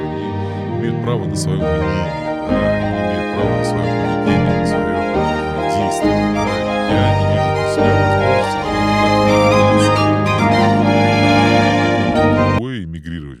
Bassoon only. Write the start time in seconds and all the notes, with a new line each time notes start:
1.59 D#4
2.92 F4
5.14 D#4
5.57 F4
6.02 D#4
6.45 C4
6.90 D#4
7.77 D4
9.08 C4
9.95 G#3
10.39 F4
10.83 D4
11.26 F4
11.70 F4
12.15 D#4